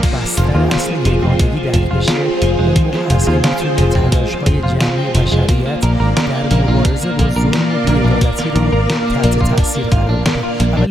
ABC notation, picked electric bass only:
X:1
M:4/4
L:1/16
Q:1/4=88
K:Fdor
V:1 name="Picked electric bass" clef=bass
z2 F,,, E,, z2 F,,, F,,, z2 F,,, F,,, z2 F,,, F,,, | z2 F,,, E,, z2 F,,, F,,, z2 F,,, F,,, z2 F,,, F,,, | z2 B,,, A,,, z2 B,,, B,,, z2 B,,, B,,, z2 B,,, B,,, | z2 B,,, A,,, z2 B,,, B,,, z2 A,,, B,,, z2 B,,, B,,, |]